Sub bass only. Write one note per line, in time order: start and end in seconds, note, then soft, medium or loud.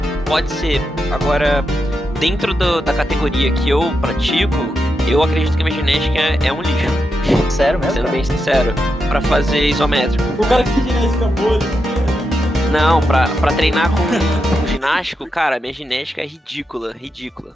0.15 0.24 D#1 medium
0.38 0.48 F1 medium
0.62 0.80 G1 medium
0.97 1.16 F1 medium
1.21 1.39 F1 medium
1.45 1.63 F#1 medium
1.68 1.96 G1 loud
2.04 2.13 F1 medium
2.27 2.37 G1 medium
2.51 2.69 A#1 medium
2.86 3.05 G1 medium
3.10 3.28 G1 medium
3.34 3.80 C2 loud
3.93 4.02 C2 medium
4.16 4.26 A#1 loud
4.40 4.58 C2 medium
4.75 4.94 D2 medium
4.99 5.17 C2 medium
5.23 5.68 D#2 loud
5.82 5.91 D2 medium
6.05 6.15 C2 medium
6.29 6.47 D2 medium
6.64 6.83 D#2 loud
6.88 7.06 D2 medium
7.12 7.30 E1 medium
7.35 7.63 F1 loud
7.71 7.80 D#1 medium
7.94 8.04 F1 medium
8.18 8.36 G1 medium
8.53 8.72 F1 medium
8.77 8.95 F1 medium
9.01 9.19 F#1 medium
9.24 9.52 G1 loud
9.60 9.69 F1 medium
9.83 9.92 G1 loud
10.07 10.25 A#1 medium
10.42 10.61 G1 medium
10.66 10.84 G1 medium
10.90 11.35 C2 loud
11.49 11.58 C2 medium
11.72 11.82 A#1 loud
11.96 12.14 C2 medium
12.31 12.50 D2 medium
12.55 12.73 C2 medium
12.79 13.24 D#2 loud
13.38 13.47 D2 medium
13.61 13.71 C2 medium
13.85 14.03 D2 medium
14.20 14.39 D#2 loud
14.44 14.62 D2 loud
14.67 14.78 E1 loud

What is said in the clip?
pode ser. Agora, dentro do, da categoria que eu pratico, eu acredito que a minha genética é, é um lixo. Sério mesmo? Sendo cara? bem sincero. Pra fazer isométrico. O cara que tem genética boa, ele nunca, ele nunca Não, pra, pra treinar com, com ginástico, cara, minha genética é ridícula, ridícula.